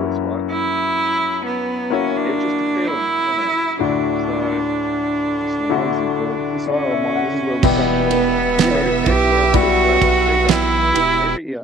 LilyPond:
<<
  \new Staff \with { instrumentName = "String section" } { \time 4/4 \key e \dorian \tempo 4 = 63 r1 | r1 | <b' e'' e'''>1 | }
  \new Staff \with { instrumentName = "Nylon-string guitar" } { \time 4/4 \key e \dorian r1 | r1 | <e b e' g'>8 <b e' g'>8 <e b e' g'>8 <b e'>4. <e b e' g'>8 <b e' g'>8 | }
  \new Staff \with { instrumentName = "Grand piano" } { \time 4/4 \key e \dorian << { r1 | r2. d''16 e''16 fis''8 | r1 | } \\ { <ais cis' e' fis'>4. r8 <ais e' fis' cis''>2 | <a d' e' fis'>2 <d a e' fis'>2 | <g b e' g'>2 <g b e' fis'>2 | } >> }
  \new Staff \with { instrumentName = "Grand piano" } { \clef bass \time 4/4 \key e \dorian <fis, e>2.~ <fis, e>8 r8 | <d, a,>1 | b,4. r2 r8 | }
  \new Staff \with { instrumentName = "Cello" } { \time 4/4 \key e \dorian r8 e'4 b8 cis'16 d'8. e'4 | d'2. cis'4 | b4. g'8 fis'4 e'4 | }
  \new Staff \with { instrumentName = "Sub bass" } { \clef bass \time 4/4 \key e \dorian r1 | r1 | e,,4. b,,4 b,,4 e,,8 | }
  \new DrumStaff \with { instrumentName = "Drums" } \drummode { \time 4/4 r4 r4 r4 r4 | r4 r4 r4 r4 | <cymc bd>8 cymr8 <cymr sn>8 <bd cymr>8 <bd cymr>8 <bd cymr>8 <cymr sn>8 cymr8 | }
>>